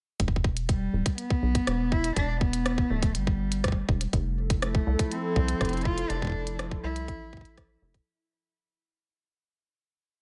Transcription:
0.20 acid bass E1, kick, closed hi-hat
0.28 kick
0.36 kick
0.44 kick
0.57 closed hi-hat
0.69 cello G3, kick, closed hi-hat
0.94 acid bass D1
1.06 kick, closed hi-hat
1.18 cello B3, closed hi-hat
1.30 kick
1.43 acid bass B1
1.55 kick, closed hi-hat
1.67 acid bass E1, cross-stick, closed hi-hat
1.92 cello E4, kick
2.04 closed hi-hat
2.16 acid bass E1, cello D4, kick, closed hi-hat
2.41 cello B3, kick
2.53 closed hi-hat
2.66 cross-stick, closed hi-hat
2.78 kick
2.90 acid bass D1, cello A3
3.03 kick, closed hi-hat
3.15 acid bass G1, cello G3, closed hi-hat
3.27 kick
3.52 closed hi-hat
3.64 kick, cross-stick, closed hi-hat
3.68 kick
3.72 kick
3.89 acid bass E1, kick
4.01 closed hi-hat
4.13 acid bass F1, analog synth pad F3 E4 A4, kick, closed hi-hat
4.50 kick, closed hi-hat
4.62 cello A3, cross-stick, closed hi-hat
4.75 kick
4.87 acid bass C2
4.99 kick, closed hi-hat
5.12 cello C4, closed hi-hat
5.36 acid bass C2, kick
5.48 closed hi-hat
5.61 acid bass F1, kick, cross-stick, closed hi-hat
5.65 closed hi-hat
5.69 closed hi-hat
5.73 closed hi-hat
5.77 closed hi-hat
5.81 closed hi-hat
5.85 cello F4, kick
5.98 closed hi-hat
6.10 acid bass F1, cello D4, closed hi-hat
6.22 kick
6.25 kick
6.27 kick
6.30 kick
6.32 kick
6.47 closed hi-hat
6.59 cross-stick, closed hi-hat
6.71 kick
6.84 acid bass C2, cello E4
6.96 closed hi-hat
7.08 acid bass A1, kick, closed hi-hat
7.33 kick
7.37 kick
7.41 kick
7.45 closed hi-hat
7.57 kick, cross-stick, closed hi-hat
7.82 acid bass F1
7.94 kick, closed hi-hat

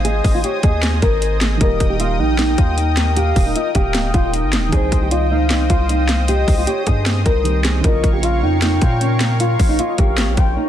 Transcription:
Already playing: 808-style bass G#1, felt piano D#3 G#3 C4 G#4, analog synth pad C5 D#5 G#5 D#6
0.05 nylon-string guitar G#4, soft synth lead D#5, closed hi-hat
0.24 808-style bass G#1, kick, open hi-hat
0.35 nylon-string guitar F4
0.44 nylon-string guitar G4, soft synth lead C#5, closed hi-hat
0.63 808-style bass D#2, nylon-string guitar G#4, soft synth lead D#5, kick, closed hi-hat
0.83 snare, clap, closed hi-hat
1.02 808-style bass G#1, nylon-string guitar A#4, kick, closed hi-hat
1.22 closed hi-hat
1.41 nylon-string guitar G#4, snare, clap, closed hi-hat
1.57 808-style bass D#1, felt piano D#3 G3, analog synth pad A#4 G5 D#6, nylon-string guitar A#4, soft synth lead D#5, kick, closed hi-hat
1.63 felt piano A#3 G4
1.80 808-style bass D#1, kick, closed hi-hat
1.90 nylon-string guitar G4
2.00 nylon-string guitar F4, soft synth lead F5, closed hi-hat
2.19 808-style bass A#1, nylon-string guitar D#4, soft synth lead G5
2.39 nylon-string guitar D#4, snare, clap, closed hi-hat
2.58 808-style bass D#2, nylon-string guitar F4, kick, closed hi-hat
2.78 nylon-string guitar D#4, closed hi-hat
2.97 snare, clap, closed hi-hat
3.17 nylon-string guitar G4, soft synth lead F5, closed hi-hat
3.36 808-style bass D#1, kick, open hi-hat
3.46 nylon-string guitar D#4
3.56 nylon-string guitar F4, soft synth lead D#5, closed hi-hat
3.75 808-style bass D#1, nylon-string guitar G4, soft synth lead F5, kick, closed hi-hat
3.95 808-style bass C#1, snare, clap, closed hi-hat
4.04 808-style bass D#1
4.14 808-style bass D#1, nylon-string guitar F4, soft synth lead G5, kick, closed hi-hat
4.33 nylon-string guitar D#4, closed hi-hat
4.43 808-style bass G1
4.53 snare, clap, closed hi-hat
4.58 808-style bass D#1
4.68 felt piano D#3, nylon-string guitar G#4
4.72 808-style bass C2, felt piano C4, analog synth pad C5 D#6, soft synth lead C5, kick, closed hi-hat
4.77 felt piano D#4
4.92 808-style bass C2, kick, closed hi-hat
5.02 nylon-string guitar G4
5.11 nylon-string guitar F4, soft synth lead D#5, closed hi-hat
5.31 808-style bass C#2, nylon-string guitar D#4, soft synth lead F5
5.50 808-style bass C2, nylon-string guitar D#4, snare, clap, closed hi-hat
5.70 808-style bass C2, nylon-string guitar F4, kick, closed hi-hat
5.89 nylon-string guitar D#4, closed hi-hat
6.09 snare, clap, closed hi-hat
6.28 nylon-string guitar G4, soft synth lead D#5, closed hi-hat
6.48 808-style bass C2, kick, open hi-hat
6.58 nylon-string guitar F4
6.67 nylon-string guitar G4, soft synth lead C#5, closed hi-hat
6.87 808-style bass G2, nylon-string guitar G#4, soft synth lead D#5, kick, closed hi-hat
7.06 snare, clap, closed hi-hat
7.26 808-style bass C2, nylon-string guitar A#4, kick, closed hi-hat
7.43 felt piano D#3 G3 C4, closed hi-hat
7.48 felt piano G4
7.64 nylon-string guitar G#4, snare, clap, closed hi-hat
7.80 felt piano C#3 F3, nylon-string guitar A#4, soft synth lead D#5
7.84 808-style bass A#1, felt piano A#3, analog synth pad A#4 C#5 F5 C#6, kick, closed hi-hat
7.88 felt piano F4
8.04 808-style bass A#1, kick, closed hi-hat
8.13 nylon-string guitar G4
8.23 nylon-string guitar F4, soft synth lead F5, closed hi-hat
8.43 808-style bass F2, nylon-string guitar D#4, soft synth lead G5
8.62 nylon-string guitar D#4, snare, clap, closed hi-hat
8.82 808-style bass A#2, nylon-string guitar F4, kick, closed hi-hat
9.01 nylon-string guitar C#4, closed hi-hat
9.21 snare, clap, closed hi-hat
9.40 nylon-string guitar F4, soft synth lead F5, closed hi-hat
9.59 808-style bass A#1, kick, open hi-hat
9.69 nylon-string guitar D#4
9.79 nylon-string guitar F4, soft synth lead D#5, closed hi-hat
9.98 808-style bass A#1, nylon-string guitar G4, soft synth lead F5, kick, closed hi-hat
10.18 808-style bass G#1, snare, clap, closed hi-hat
10.28 808-style bass A#1
10.37 808-style bass A#1, nylon-string guitar F4, soft synth lead G5, kick, closed hi-hat
10.57 nylon-string guitar D#4

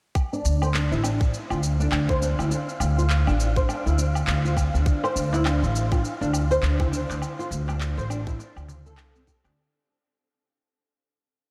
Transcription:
0.15 synth texture F5, kick, low woodblock, shaker
0.33 nylon-string guitar D4, shaker
0.45 upright bass D2, shaker
0.62 nylon-string guitar C5, low woodblock, shaker
0.74 nylon-string guitar D4, clap, shaker
0.91 upright bass A1, nylon-string guitar E4, shaker
1.03 nylon-string guitar D4, low woodblock, shaker
1.21 kick, shaker
1.34 shaker
1.50 upright bass D2, nylon-string guitar F4, low woodblock, shaker
1.63 shaker
1.80 nylon-string guitar D4, shaker
1.92 upright bass D2, clap, low woodblock, shaker
2.09 nylon-string guitar C5, kick, shaker
2.21 nylon-string guitar D4, shaker
2.39 upright bass D2, nylon-string guitar E4, low woodblock, shaker
2.51 nylon-string guitar D4, shaker
2.69 shaker
2.80 upright bass D2, low woodblock, shaker
2.98 nylon-string guitar F4, shaker
3.10 clap, shaker
3.27 upright bass A1, nylon-string guitar D4, low woodblock, shaker
3.40 shaker
3.56 nylon-string guitar C5, kick, shaker
3.68 nylon-string guitar D4, low woodblock, shaker
3.86 upright bass D2, nylon-string guitar E4, shaker
3.98 nylon-string guitar D4, shaker
4.15 low woodblock, shaker
4.27 upright bass D2, clap, shaker
4.45 nylon-string guitar F4, shaker
4.57 kick, low woodblock, shaker
4.74 upright bass D2, nylon-string guitar D4, shaker
4.86 kick, shaker
5.03 nylon-string guitar C5, darbuka ka, low woodblock, shaker
5.15 upright bass D2, nylon-string guitar D4, shaker
5.33 nylon-string guitar E4, darbuka tek, shaker
5.45 nylon-string guitar D4, clap, low woodblock, shaker
5.62 upright bass A1, shaker
5.76 shaker
5.92 nylon-string guitar F4, kick, low woodblock, shaker
6.05 shaker
6.21 upright bass D2, nylon-string guitar D4, shaker
6.33 low woodblock, shaker
6.51 nylon-string guitar C5, shaker
6.62 upright bass D2, nylon-string guitar D4, clap, shaker
6.79 nylon-string guitar E4, kick, darbuka dum, low woodblock, shaker
6.92 nylon-string guitar D4, darbuka ka, shaker
7.09 upright bass D2, darbuka tek, shaker
7.22 low woodblock, shaker
7.39 nylon-string guitar F4, darbuka ka, shaker
7.51 upright bass D2, shaker
7.68 nylon-string guitar D4, darbuka tek, low woodblock, shaker
7.81 clap, shaker
7.97 upright bass A1, nylon-string guitar C5, shaker
8.10 nylon-string guitar D4, low woodblock, shaker
8.27 nylon-string guitar E4, kick, shaker
8.39 nylon-string guitar D4, darbuka ka, shaker
8.56 upright bass D2, low woodblock, shaker
8.68 darbuka dum, shaker
8.86 nylon-string guitar A4, shaker
8.97 upright bass C2, clap, low woodblock, shaker
9.16 nylon-string guitar C4, shaker
9.27 nylon-string guitar G4, kick, darbuka tek, shaker
9.44 upright bass D2, nylon-string guitar D4, darbuka tek, low woodblock, shaker

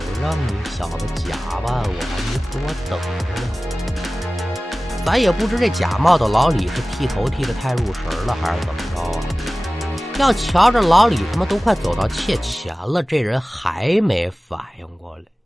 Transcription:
Already playing: detuned saw bass D#1, string section D#3 A#3 D#4 F#4, analog synth pad D#4 G#4 C#5
0.06 closed hi-hat
0.15 detuned saw bass D#2, closed hi-hat
0.32 closed hi-hat
0.49 kick, closed hi-hat
0.66 wobble bass D#1, snare, closed hi-hat
0.74 kick
0.83 open hi-hat
0.91 closed hi-hat
1.00 closed hi-hat
1.08 closed hi-hat
1.17 kick, closed hi-hat
1.25 snare, closed hi-hat
1.34 snare, closed hi-hat
1.42 closed hi-hat
1.51 wobble bass A#1, closed hi-hat
1.67 wobble bass D#1, closed hi-hat, reverse cymbal
1.84 detuned saw bass D#1, kick, closed hi-hat
2.01 snare, closed hi-hat
2.10 snare
2.18 snare, open hi-hat
2.27 snare, closed hi-hat, zap
2.35 detuned saw bass F1, string section F3 C4 F4 G#4, analog synth pad F4 D#5, kick, closed hi-hat
2.41 analog synth pad A#4, closed hi-hat
2.52 closed hi-hat
2.64 analog synth pad G#5
2.69 snare, closed hi-hat
2.78 closed hi-hat
2.86 detuned saw bass F2, closed hi-hat
3.03 closed hi-hat
3.20 kick, closed hi-hat
3.37 wobble bass F1, snare, closed hi-hat
3.45 kick
3.54 open hi-hat
3.62 closed hi-hat
3.71 closed hi-hat
3.79 closed hi-hat
3.88 kick, closed hi-hat
3.96 snare, closed hi-hat
4.05 snare, closed hi-hat
4.13 closed hi-hat
4.22 wobble bass F2, closed hi-hat
4.39 closed hi-hat
4.56 closed hi-hat
4.73 wobble bass F1, snare, closed hi-hat
4.89 wobble bass F1, open hi-hat
4.98 closed hi-hat
5.06 detuned saw bass F1, string section D#4, kick, closed hi-hat
5.15 closed hi-hat
5.23 closed hi-hat
5.40 snare, closed hi-hat
5.49 closed hi-hat
5.57 detuned saw bass F2, closed hi-hat
5.74 closed hi-hat
5.91 kick, closed hi-hat
6.08 wobble bass F1, snare, closed hi-hat
6.17 kick
6.25 open hi-hat
6.34 closed hi-hat
6.42 closed hi-hat
6.51 closed hi-hat
6.59 kick, closed hi-hat
6.67 snare, closed hi-hat
6.76 snare, closed hi-hat
6.84 closed hi-hat
6.93 detuned saw bass C2, closed hi-hat
7.10 wobble bass F1, closed hi-hat
7.27 kick, closed hi-hat
7.44 snare, closed hi-hat
7.61 open hi-hat
7.69 closed hi-hat
7.78 detuned saw bass D#1, string section D#3 A#3 F4 F#4, analog synth pad D#4, kick, closed hi-hat
7.86 closed hi-hat
7.90 analog synth pad G#4
7.95 analog synth pad C#5, closed hi-hat
8.12 snare, closed hi-hat
8.20 closed hi-hat
8.28 detuned saw bass D#2, closed hi-hat
8.45 closed hi-hat
8.62 kick, closed hi-hat
8.79 wobble bass D#1, snare, closed hi-hat
8.88 kick
8.96 open hi-hat
9.05 closed hi-hat
9.13 closed hi-hat
9.22 closed hi-hat
9.30 kick, closed hi-hat
9.39 snare, closed hi-hat
9.47 snare, closed hi-hat
9.56 closed hi-hat
9.64 wobble bass D#2, closed hi-hat
9.81 closed hi-hat
9.98 closed hi-hat
10.15 wobble bass D#1, snare, closed hi-hat
10.32 wobble bass D#1, open hi-hat
10.40 closed hi-hat
10.49 detuned saw bass D#1, string section D#4, kick, closed hi-hat
10.53 analog synth pad C5
10.57 closed hi-hat
10.66 closed hi-hat
10.83 snare, closed hi-hat
10.91 closed hi-hat
11.00 detuned saw bass D#2, closed hi-hat
11.17 closed hi-hat
11.34 kick, closed hi-hat
11.51 wobble bass D#1, snare, closed hi-hat
11.59 kick
11.67 open hi-hat
11.76 closed hi-hat
11.84 closed hi-hat
11.93 closed hi-hat
12.01 kick, closed hi-hat
12.10 snare, closed hi-hat
12.18 snare, closed hi-hat
12.27 closed hi-hat
12.35 wobble bass A#1, closed hi-hat
12.52 closed hi-hat

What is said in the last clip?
我让你小子假扮我，你给我等着吧！你，咱也不知这假冒的老李是剃头剃的太入神了，还是怎么着啊？要瞧着老李他妈都快走到切钱了，这人还没反应过来。